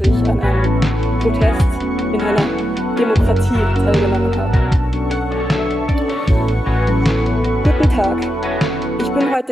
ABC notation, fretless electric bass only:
X:1
M:4/4
L:1/16
Q:1/4=77
K:A
V:1 name="Fretless electric bass" clef=bass
A,,,2 A,,,4- A,,, E,,,8 z | F,,,2 F,,,4- F,,, B,,,8 z | A,,,2 A,,,4- A,,, E,,,8 z |]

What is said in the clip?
ich an einem Protest in einer Demokratie teilgenommen habe. Guten Tag. Ich bin heute